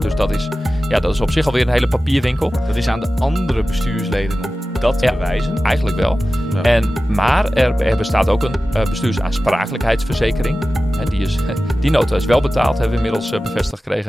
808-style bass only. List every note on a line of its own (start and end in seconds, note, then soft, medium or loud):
0.02 0.39 D#1 loud
0.97 1.34 D#1 medium
1.60 1.93 A#1 loud
1.91 2.15 D#2 loud
2.23 2.37 G#1 medium
2.55 2.92 A#1 loud
3.50 3.87 D#1 medium
4.12 4.36 F1 loud
4.76 4.99 F1 medium
5.07 5.45 D#1 loud
6.02 6.40 G#1 medium
6.65 6.89 A#1 loud
7.28 7.52 G#1 loud
7.60 7.97 A#1 loud
8.55 8.92 D#1 medium
9.18 9.41 F1 loud
9.81 10.04 F1 medium
10.12 10.50 D#1 loud
11.07 11.45 G#1 medium
11.70 11.94 A#1 loud
12.34 12.57 G#1 loud
12.65 13.03 A#1 loud
13.60 13.71 D#1 medium